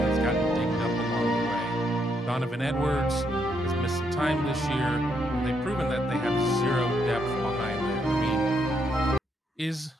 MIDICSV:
0, 0, Header, 1, 10, 480
1, 0, Start_track
1, 0, Key_signature, -3, "minor"
1, 0, Tempo, 464756
1, 766, Time_signature, 4, 2, 24, 8
1, 3173, Tempo, 448430
1, 9709, End_track
2, 0, Start_track
2, 0, Title_t, "Flute"
2, 0, Program_c, 0, 73
2, 0, Note_on_c, 0, 79, 66
2, 509, Note_off_c, 0, 79, 0
2, 515, Note_on_c, 0, 81, 47
2, 577, Note_off_c, 0, 81, 0
2, 763, Note_on_c, 0, 82, 57
2, 2188, Note_off_c, 0, 82, 0
2, 9709, End_track
3, 0, Start_track
3, 0, Title_t, "Violin section"
3, 0, Program_c, 1, 48
3, 0, Note_on_c, 1, 75, 50
3, 761, Note_off_c, 1, 75, 0
3, 764, Note_on_c, 1, 74, 42
3, 2424, Note_off_c, 1, 74, 0
3, 2700, Note_on_c, 1, 60, 47
3, 3374, Note_off_c, 1, 60, 0
3, 3419, Note_on_c, 1, 67, 46
3, 3651, Note_on_c, 1, 65, 44
3, 3654, Note_off_c, 1, 67, 0
3, 4381, Note_off_c, 1, 65, 0
3, 4386, Note_on_c, 1, 63, 46
3, 4622, Note_off_c, 1, 63, 0
3, 4622, Note_on_c, 1, 62, 50
3, 5347, Note_on_c, 1, 60, 46
3, 5348, Note_off_c, 1, 62, 0
3, 5586, Note_off_c, 1, 60, 0
3, 5602, Note_on_c, 1, 59, 43
3, 5950, Note_on_c, 1, 60, 43
3, 5961, Note_off_c, 1, 59, 0
3, 6426, Note_on_c, 1, 62, 46
3, 6428, Note_off_c, 1, 60, 0
3, 6551, Note_off_c, 1, 62, 0
3, 6556, Note_on_c, 1, 77, 39
3, 6779, Note_off_c, 1, 77, 0
3, 6797, Note_on_c, 1, 79, 37
3, 7036, Note_off_c, 1, 79, 0
3, 7041, Note_on_c, 1, 77, 37
3, 7279, Note_off_c, 1, 77, 0
3, 7280, Note_on_c, 1, 79, 34
3, 7520, Note_off_c, 1, 79, 0
3, 7528, Note_on_c, 1, 77, 38
3, 7747, Note_off_c, 1, 77, 0
3, 7762, Note_on_c, 1, 79, 40
3, 8000, Note_off_c, 1, 79, 0
3, 8011, Note_on_c, 1, 77, 37
3, 8243, Note_off_c, 1, 77, 0
3, 8256, Note_on_c, 1, 79, 39
3, 8484, Note_off_c, 1, 79, 0
3, 8485, Note_on_c, 1, 84, 45
3, 8699, Note_off_c, 1, 84, 0
3, 8730, Note_on_c, 1, 79, 42
3, 8954, Note_on_c, 1, 84, 39
3, 8956, Note_off_c, 1, 79, 0
3, 9185, Note_off_c, 1, 84, 0
3, 9186, Note_on_c, 1, 79, 43
3, 9403, Note_on_c, 1, 84, 47
3, 9420, Note_off_c, 1, 79, 0
3, 9631, Note_off_c, 1, 84, 0
3, 9636, Note_on_c, 1, 79, 48
3, 9709, Note_off_c, 1, 79, 0
3, 9709, End_track
4, 0, Start_track
4, 0, Title_t, "Violin section"
4, 0, Program_c, 2, 48
4, 0, Note_on_c, 2, 67, 41
4, 0, Note_on_c, 2, 72, 39
4, 268, Note_off_c, 2, 72, 0
4, 276, Note_on_c, 2, 65, 41
4, 281, Note_on_c, 2, 72, 36
4, 283, Note_off_c, 2, 67, 0
4, 747, Note_off_c, 2, 65, 0
4, 754, Note_off_c, 2, 72, 0
4, 759, Note_on_c, 2, 65, 40
4, 766, Note_on_c, 2, 70, 38
4, 2445, Note_off_c, 2, 65, 0
4, 2448, Note_off_c, 2, 70, 0
4, 2692, Note_on_c, 2, 60, 50
4, 3370, Note_off_c, 2, 60, 0
4, 3421, Note_on_c, 2, 67, 51
4, 3642, Note_on_c, 2, 65, 45
4, 3655, Note_off_c, 2, 67, 0
4, 4361, Note_off_c, 2, 65, 0
4, 4388, Note_on_c, 2, 63, 41
4, 4620, Note_on_c, 2, 62, 50
4, 4623, Note_off_c, 2, 63, 0
4, 5333, Note_off_c, 2, 62, 0
4, 5351, Note_on_c, 2, 60, 42
4, 5588, Note_off_c, 2, 60, 0
4, 5613, Note_on_c, 2, 59, 42
4, 5959, Note_off_c, 2, 59, 0
4, 5970, Note_on_c, 2, 60, 48
4, 6437, Note_off_c, 2, 60, 0
4, 6450, Note_on_c, 2, 62, 41
4, 6563, Note_off_c, 2, 62, 0
4, 6567, Note_on_c, 2, 74, 38
4, 6785, Note_off_c, 2, 74, 0
4, 6814, Note_on_c, 2, 71, 34
4, 7043, Note_on_c, 2, 74, 38
4, 7045, Note_off_c, 2, 71, 0
4, 7280, Note_off_c, 2, 74, 0
4, 7286, Note_on_c, 2, 71, 39
4, 7520, Note_on_c, 2, 74, 34
4, 7523, Note_off_c, 2, 71, 0
4, 7743, Note_off_c, 2, 74, 0
4, 7754, Note_on_c, 2, 71, 41
4, 7995, Note_off_c, 2, 71, 0
4, 7998, Note_on_c, 2, 74, 43
4, 8236, Note_off_c, 2, 74, 0
4, 8236, Note_on_c, 2, 71, 37
4, 8474, Note_off_c, 2, 71, 0
4, 8486, Note_on_c, 2, 75, 43
4, 8700, Note_off_c, 2, 75, 0
4, 8717, Note_on_c, 2, 72, 39
4, 8944, Note_on_c, 2, 75, 40
4, 8949, Note_off_c, 2, 72, 0
4, 9167, Note_on_c, 2, 72, 45
4, 9180, Note_off_c, 2, 75, 0
4, 9399, Note_on_c, 2, 75, 39
4, 9410, Note_off_c, 2, 72, 0
4, 9629, Note_off_c, 2, 75, 0
4, 9647, Note_on_c, 2, 72, 42
4, 9709, Note_off_c, 2, 72, 0
4, 9709, End_track
5, 0, Start_track
5, 0, Title_t, "Clarinet"
5, 0, Program_c, 3, 71
5, 2696, Note_on_c, 3, 60, 54
5, 3372, Note_off_c, 3, 60, 0
5, 3409, Note_on_c, 3, 67, 54
5, 3649, Note_off_c, 3, 67, 0
5, 3665, Note_on_c, 3, 65, 59
5, 4369, Note_off_c, 3, 65, 0
5, 4375, Note_on_c, 3, 63, 57
5, 4619, Note_on_c, 3, 62, 62
5, 4635, Note_off_c, 3, 63, 0
5, 5348, Note_on_c, 3, 60, 53
5, 5364, Note_off_c, 3, 62, 0
5, 5584, Note_on_c, 3, 59, 55
5, 5600, Note_off_c, 3, 60, 0
5, 5943, Note_off_c, 3, 59, 0
5, 5949, Note_on_c, 3, 60, 49
5, 6427, Note_off_c, 3, 60, 0
5, 6445, Note_on_c, 3, 62, 47
5, 6498, Note_off_c, 3, 62, 0
5, 6554, Note_on_c, 3, 65, 62
5, 7264, Note_on_c, 3, 68, 59
5, 7280, Note_off_c, 3, 65, 0
5, 7527, Note_on_c, 3, 67, 59
5, 7543, Note_off_c, 3, 68, 0
5, 8231, Note_off_c, 3, 67, 0
5, 8237, Note_on_c, 3, 65, 60
5, 8344, Note_off_c, 3, 65, 0
5, 8470, Note_on_c, 3, 63, 67
5, 9165, Note_off_c, 3, 63, 0
5, 9182, Note_on_c, 3, 62, 59
5, 9413, Note_off_c, 3, 62, 0
5, 9425, Note_on_c, 3, 60, 69
5, 9643, Note_off_c, 3, 60, 0
5, 9650, Note_on_c, 3, 67, 78
5, 9709, Note_off_c, 3, 67, 0
5, 9709, End_track
6, 0, Start_track
6, 0, Title_t, "Harp"
6, 0, Program_c, 4, 46
6, 0, Note_on_c, 4, 48, 42
6, 34, Note_on_c, 4, 63, 31
6, 45, Note_on_c, 4, 70, 35
6, 272, Note_on_c, 4, 41, 41
6, 300, Note_off_c, 4, 48, 0
6, 300, Note_off_c, 4, 70, 0
6, 501, Note_off_c, 4, 63, 0
6, 513, Note_on_c, 4, 63, 31
6, 520, Note_on_c, 4, 69, 32
6, 755, Note_on_c, 4, 46, 34
6, 779, Note_off_c, 4, 41, 0
6, 780, Note_off_c, 4, 63, 0
6, 783, Note_off_c, 4, 69, 0
6, 995, Note_on_c, 4, 53, 28
6, 1240, Note_on_c, 4, 62, 26
6, 1471, Note_off_c, 4, 53, 0
6, 1483, Note_on_c, 4, 53, 27
6, 1719, Note_off_c, 4, 46, 0
6, 1731, Note_on_c, 4, 46, 29
6, 1973, Note_on_c, 4, 58, 25
6, 2203, Note_off_c, 4, 62, 0
6, 2215, Note_on_c, 4, 62, 28
6, 2449, Note_off_c, 4, 53, 0
6, 2462, Note_on_c, 4, 53, 29
6, 2704, Note_on_c, 4, 48, 39
6, 2714, Note_off_c, 4, 46, 0
6, 2714, Note_off_c, 4, 58, 0
6, 2715, Note_off_c, 4, 62, 0
6, 2718, Note_off_c, 4, 53, 0
6, 2936, Note_on_c, 4, 67, 32
6, 3417, Note_off_c, 4, 67, 0
6, 3430, Note_on_c, 4, 67, 30
6, 3674, Note_on_c, 4, 60, 32
6, 3894, Note_off_c, 4, 67, 0
6, 3907, Note_on_c, 4, 67, 35
6, 4154, Note_on_c, 4, 75, 31
6, 4388, Note_off_c, 4, 67, 0
6, 4401, Note_on_c, 4, 67, 36
6, 4638, Note_on_c, 4, 47, 41
6, 4647, Note_off_c, 4, 48, 0
6, 4651, Note_off_c, 4, 75, 0
6, 4653, Note_off_c, 4, 60, 0
6, 4860, Note_off_c, 4, 67, 0
6, 4873, Note_on_c, 4, 67, 36
6, 5116, Note_on_c, 4, 74, 32
6, 5341, Note_off_c, 4, 67, 0
6, 5354, Note_on_c, 4, 67, 33
6, 5589, Note_off_c, 4, 47, 0
6, 5602, Note_on_c, 4, 47, 33
6, 5840, Note_on_c, 4, 55, 32
6, 6074, Note_off_c, 4, 74, 0
6, 6087, Note_on_c, 4, 74, 35
6, 6308, Note_off_c, 4, 67, 0
6, 6321, Note_on_c, 4, 67, 40
6, 6542, Note_off_c, 4, 47, 0
6, 6555, Note_on_c, 4, 47, 41
6, 6785, Note_off_c, 4, 67, 0
6, 6798, Note_on_c, 4, 67, 36
6, 7027, Note_off_c, 4, 74, 0
6, 7039, Note_on_c, 4, 74, 31
6, 7265, Note_off_c, 4, 67, 0
6, 7278, Note_on_c, 4, 67, 38
6, 7506, Note_off_c, 4, 47, 0
6, 7519, Note_on_c, 4, 47, 37
6, 7743, Note_off_c, 4, 55, 0
6, 7755, Note_on_c, 4, 55, 37
6, 7977, Note_off_c, 4, 74, 0
6, 7990, Note_on_c, 4, 74, 37
6, 8210, Note_off_c, 4, 67, 0
6, 8223, Note_on_c, 4, 67, 41
6, 8465, Note_on_c, 4, 48, 48
6, 8489, Note_off_c, 4, 74, 0
6, 8493, Note_off_c, 4, 47, 0
6, 8690, Note_off_c, 4, 67, 0
6, 8703, Note_on_c, 4, 67, 39
6, 8932, Note_on_c, 4, 75, 35
6, 9157, Note_off_c, 4, 67, 0
6, 9170, Note_on_c, 4, 67, 40
6, 9405, Note_on_c, 4, 60, 40
6, 9622, Note_off_c, 4, 67, 0
6, 9635, Note_on_c, 4, 67, 38
6, 9709, Note_off_c, 4, 48, 0
6, 9709, Note_off_c, 4, 55, 0
6, 9709, Note_off_c, 4, 60, 0
6, 9709, Note_off_c, 4, 67, 0
6, 9709, Note_off_c, 4, 75, 0
6, 9709, End_track
7, 0, Start_track
7, 0, Title_t, "French horn section"
7, 0, Program_c, 5, 60
7, 0, Note_on_c, 5, 58, 38
7, 0, Note_on_c, 5, 63, 38
7, 268, Note_off_c, 5, 63, 0
7, 272, Note_on_c, 5, 57, 35
7, 275, Note_off_c, 5, 58, 0
7, 281, Note_on_c, 5, 63, 39
7, 754, Note_off_c, 5, 63, 0
7, 760, Note_off_c, 5, 57, 0
7, 763, Note_on_c, 5, 62, 35
7, 765, Note_on_c, 5, 58, 38
7, 2457, Note_off_c, 5, 62, 0
7, 2458, Note_off_c, 5, 58, 0
7, 9709, End_track
8, 0, Start_track
8, 0, Title_t, "Viola section"
8, 0, Program_c, 6, 48
8, 0, Note_on_c, 6, 58, 42
8, 0, Note_on_c, 6, 63, 46
8, 265, Note_off_c, 6, 63, 0
8, 270, Note_off_c, 6, 58, 0
8, 276, Note_on_c, 6, 57, 37
8, 277, Note_on_c, 6, 63, 39
8, 752, Note_off_c, 6, 63, 0
8, 756, Note_on_c, 6, 58, 39
8, 758, Note_on_c, 6, 62, 42
8, 762, Note_off_c, 6, 57, 0
8, 2477, Note_off_c, 6, 58, 0
8, 2479, Note_off_c, 6, 62, 0
8, 2696, Note_on_c, 6, 60, 43
8, 3372, Note_off_c, 6, 60, 0
8, 3412, Note_on_c, 6, 67, 48
8, 3655, Note_off_c, 6, 67, 0
8, 3659, Note_on_c, 6, 65, 50
8, 4370, Note_off_c, 6, 65, 0
8, 4384, Note_on_c, 6, 63, 46
8, 4620, Note_off_c, 6, 63, 0
8, 4626, Note_on_c, 6, 62, 50
8, 5350, Note_off_c, 6, 62, 0
8, 5351, Note_on_c, 6, 60, 47
8, 5593, Note_off_c, 6, 60, 0
8, 5593, Note_on_c, 6, 59, 55
8, 5948, Note_on_c, 6, 60, 45
8, 5956, Note_off_c, 6, 59, 0
8, 6429, Note_on_c, 6, 62, 45
8, 6436, Note_off_c, 6, 60, 0
8, 6546, Note_on_c, 6, 53, 38
8, 6552, Note_off_c, 6, 62, 0
8, 6774, Note_off_c, 6, 53, 0
8, 6789, Note_on_c, 6, 55, 37
8, 7032, Note_off_c, 6, 55, 0
8, 7036, Note_on_c, 6, 53, 36
8, 7267, Note_on_c, 6, 55, 37
8, 7277, Note_off_c, 6, 53, 0
8, 7512, Note_on_c, 6, 53, 48
8, 7513, Note_off_c, 6, 55, 0
8, 7739, Note_off_c, 6, 53, 0
8, 7748, Note_on_c, 6, 55, 43
8, 7988, Note_on_c, 6, 53, 37
8, 7993, Note_off_c, 6, 55, 0
8, 8231, Note_off_c, 6, 53, 0
8, 8232, Note_on_c, 6, 55, 39
8, 8466, Note_on_c, 6, 51, 41
8, 8472, Note_off_c, 6, 55, 0
8, 8689, Note_off_c, 6, 51, 0
8, 8707, Note_on_c, 6, 55, 43
8, 8944, Note_on_c, 6, 51, 41
8, 8945, Note_off_c, 6, 55, 0
8, 9180, Note_off_c, 6, 51, 0
8, 9193, Note_on_c, 6, 55, 43
8, 9423, Note_off_c, 6, 55, 0
8, 9423, Note_on_c, 6, 51, 50
8, 9642, Note_off_c, 6, 51, 0
8, 9661, Note_on_c, 6, 55, 44
8, 9709, Note_off_c, 6, 55, 0
8, 9709, End_track
9, 0, Start_track
9, 0, Title_t, "Cello section"
9, 0, Program_c, 7, 48
9, 0, Note_on_c, 7, 36, 46
9, 271, Note_off_c, 7, 36, 0
9, 275, Note_on_c, 7, 41, 40
9, 761, Note_off_c, 7, 41, 0
9, 764, Note_on_c, 7, 46, 39
9, 2482, Note_off_c, 7, 46, 0
9, 2700, Note_on_c, 7, 48, 49
9, 3374, Note_off_c, 7, 48, 0
9, 3413, Note_on_c, 7, 55, 46
9, 3648, Note_on_c, 7, 53, 50
9, 3656, Note_off_c, 7, 55, 0
9, 4364, Note_off_c, 7, 53, 0
9, 4382, Note_on_c, 7, 51, 41
9, 4620, Note_off_c, 7, 51, 0
9, 4629, Note_on_c, 7, 50, 47
9, 5348, Note_on_c, 7, 48, 48
9, 5352, Note_off_c, 7, 50, 0
9, 5591, Note_off_c, 7, 48, 0
9, 5591, Note_on_c, 7, 47, 46
9, 5955, Note_off_c, 7, 47, 0
9, 5958, Note_on_c, 7, 48, 43
9, 6434, Note_on_c, 7, 50, 46
9, 6441, Note_off_c, 7, 48, 0
9, 6557, Note_off_c, 7, 50, 0
9, 6566, Note_on_c, 7, 47, 41
9, 8434, Note_off_c, 7, 47, 0
9, 8474, Note_on_c, 7, 48, 50
9, 9709, Note_off_c, 7, 48, 0
9, 9709, End_track
10, 0, Start_track
10, 0, Title_t, "Double bass section"
10, 0, Program_c, 8, 48
10, 0, Note_on_c, 8, 36, 42
10, 277, Note_off_c, 8, 36, 0
10, 281, Note_on_c, 8, 29, 45
10, 764, Note_off_c, 8, 29, 0
10, 765, Note_on_c, 8, 34, 37
10, 2482, Note_off_c, 8, 34, 0
10, 2701, Note_on_c, 8, 36, 46
10, 3374, Note_off_c, 8, 36, 0
10, 3415, Note_on_c, 8, 43, 45
10, 3657, Note_off_c, 8, 43, 0
10, 3663, Note_on_c, 8, 41, 50
10, 4372, Note_off_c, 8, 41, 0
10, 4383, Note_on_c, 8, 39, 45
10, 4620, Note_off_c, 8, 39, 0
10, 4635, Note_on_c, 8, 38, 50
10, 5354, Note_on_c, 8, 36, 43
10, 5355, Note_off_c, 8, 38, 0
10, 5593, Note_on_c, 8, 35, 42
10, 5594, Note_off_c, 8, 36, 0
10, 5956, Note_off_c, 8, 35, 0
10, 5962, Note_on_c, 8, 36, 43
10, 6443, Note_off_c, 8, 36, 0
10, 6568, Note_on_c, 8, 35, 45
10, 8435, Note_off_c, 8, 35, 0
10, 8472, Note_on_c, 8, 36, 47
10, 9709, Note_off_c, 8, 36, 0
10, 9709, End_track
0, 0, End_of_file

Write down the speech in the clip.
has gotten dinged up along the way. Donovan Edwards has missed some time this year and they've proven that they have zero depth behind there. I mean, is